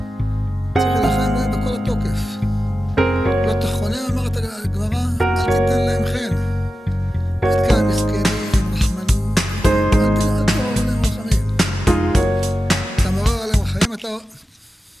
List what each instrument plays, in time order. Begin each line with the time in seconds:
Already playing: grand piano G#2 C4 G#4 D#5
0.19 fingered electric bass G#1
0.47 fingered electric bass F#1
0.75 fingered electric bass F#1, grand piano C4 G#4 F#5
1.03 fingered electric bass G#1, grand piano G#2 C4 G#4 F5
1.87 fingered electric bass G#1
2.42 fingered electric bass G#1
2.70 fingered electric bass F#1
2.97 fingered electric bass F1, grand piano C4 G#4 A#4
3.25 fingered electric bass F#1, grand piano A#3 F#4 C#5
4.09 fingered electric bass F#1
4.64 fingered electric bass F#1
4.92 fingered electric bass F1
5.20 fingered electric bass F1, grand piano A#3 F#4 A#4
5.47 fingered electric bass F#1, grand piano A#3 F#4 C#5
6.31 fingered electric bass F#1
6.87 fingered electric bass F#1
7.14 fingered electric bass F1
7.42 fingered electric bass F#1, grand piano A#3 F#4 C#5
7.70 fingered electric bass G#1, grand piano G#2 G#3 D#4 C5, kick, closed hi-hat
7.98 closed hi-hat
8.25 snare, clap, closed hi-hat
8.54 fingered electric bass G#1, kick, closed hi-hat
8.81 kick, closed hi-hat
9.09 fingered electric bass G#1, kick, closed hi-hat
9.37 fingered electric bass F#1, snare, clap, closed hi-hat
9.64 fingered electric bass F#1, grand piano G#3 D#4 C5, kick, closed hi-hat
9.92 fingered electric bass G#1, grand piano G#2 G#3 D#4 C5, kick, closed hi-hat
10.21 closed hi-hat
10.48 snare, clap, closed hi-hat
10.76 fingered electric bass G#1, closed hi-hat
11.04 kick, closed hi-hat
11.31 fingered electric bass G#1, kick, closed hi-hat
11.59 fingered electric bass F#1, snare, clap, closed hi-hat
11.87 fingered electric bass F1, grand piano G#3 D#4 F4, kick, closed hi-hat
12.14 fingered electric bass F#1, grand piano A#3 F#4 C#5, kick, closed hi-hat
12.43 closed hi-hat
12.70 snare, clap, closed hi-hat
12.98 fingered electric bass F#1, kick, snare, closed hi-hat
13.26 kick, closed hi-hat
13.54 fingered electric bass F#1, kick, closed hi-hat
13.82 fingered electric bass F1, snare, clap, closed hi-hat